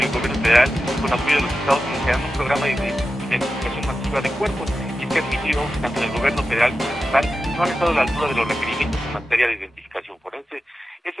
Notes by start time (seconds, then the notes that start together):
0.01 D1 D2 A2, snare, ride
0.12 D1 D2 A2, kick
0.22 D1 D2 A2, kick, ride
0.34 D1 D2 A2, kick
0.44 E1 E2 B2, kick, ride
0.54 D1 D2 A2, kick
0.65 D1 D2 A2, kick, ride
0.75 D1 D2 A2, kick
0.84 A1 A2 E3, snare, ride
0.96 D1 D2 A2, kick
1.06 A#1 A#2 F3, kick, ride
1.17 C2 C3 G3 C4, kick, snare
1.29 ride
1.39 A#1 A#2 F3, kick
1.49 G1 G2 D3 G3, kick, ride
1.70 A1 A2 E3 A3, snare, ride
1.92 F1 F2 C3 F3, snare
2.03 floor tom
2.13 C2 C3 G3 C4, kick, open hi-hat
2.34 C2 C3 G3, kick, open hi-hat
2.47 C3 G3
2.55 C2 C3 G3 E5, snare, open hi-hat
2.77 C2 C3 G3 D5, kick, open hi-hat
2.88 C3 G3, snare
2.98 C2 C3 G3, kick, open hi-hat
3.19 C2 C3 G3, open hi-hat
3.31 C3 G3
3.40 C2 C3 G3 C4, snare, open hi-hat
3.61 C2 C3 G3 C4, kick, open hi-hat
3.73 C3 G3
3.83 C2 C3 G3, kick, open hi-hat
4.04 C3 G3, kick, open hi-hat
4.14 C3 G3, snare
4.24 C2 C3 G3, snare, open hi-hat
4.46 C2 C3 G3, kick, open hi-hat
4.57 C3 G3
4.66 C2 C3 G3, kick, open hi-hat
4.89 C2 C3 G3, open hi-hat
4.99 C3 G3
5.10 C2 C3 G3 C4, snare, open hi-hat
5.32 C2 C3 G3 C4, kick, open hi-hat
5.42 C3 G3
5.53 D1 D2 A2 D3, kick, open hi-hat
5.74 D1 D2 A2, kick, open hi-hat
5.84 D2 A2, snare
5.94 D1 D2 A2 E5, snare, open hi-hat
6.16 D1 D2 A2 D5, kick, open hi-hat
6.27 D2 A2, snare
6.37 D1 D2 A2, kick, open hi-hat
6.59 D1 D2 A2, open hi-hat
6.70 D2 A2
6.80 D1 D2 A2 D3 F5, snare, open hi-hat
6.90 G5
7.01 D1 D2 A2 D3 E5, kick, open hi-hat
7.12 D2 A2 D5
7.23 D1 D2 A2 F5, kick, open hi-hat
7.33 G5
7.44 D2 A2 A5, kick, open hi-hat
7.55 D2 A2 G5
7.65 D1 D2 A2 F5, snare, open hi-hat
7.75 G5
7.85 D1 D2 A2 A#5, kick, open hi-hat
7.97 D2 A2 G#5
8.07 D1 D2 A2 A5, kick, open hi-hat
8.19 A#5
8.28 D1 D2 A2 C6, open hi-hat
8.38 D2 A2 C6
8.49 D1 D2 A2 D3, snare, open hi-hat
8.72 D1 D2 A2 D3, snare
8.82 D2 A2, floor tom
8.93 D1 D2 A2 D3, kick, splash